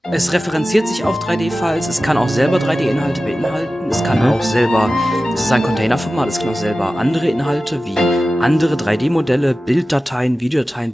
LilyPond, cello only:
\new Staff \with { instrumentName = "Cello" } { \clef bass \time 4/4 \key f \major \tempo 4 = 122 f8 g8 a8 bes8 c'8 a8 g8 f8 | des2.~ des8 r8 | f8 g8 a8 bes8 c'8. bes16 a8. g16 | f2.~ f8 r8 |
f8 r2. r8 | }